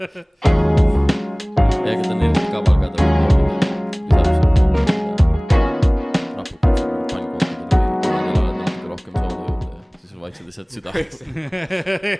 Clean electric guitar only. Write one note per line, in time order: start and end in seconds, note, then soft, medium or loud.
0.46 1.68 G#3 medium
0.46 1.68 G#4 loud
1.69 2.17 F#3 medium
1.69 2.17 F#4 medium
2.22 2.34 A#3 medium
2.22 2.34 A#4 medium
2.34 2.63 G#3 medium
2.34 2.63 G#4 medium
2.98 4.21 G#3 medium
2.98 4.20 G#4 medium
4.24 4.71 F#3 medium
4.24 4.71 F#4 medium
4.74 4.87 A#3 medium
4.74 4.86 A#4 medium
4.87 5.16 G#3 medium
4.87 5.15 G#4 medium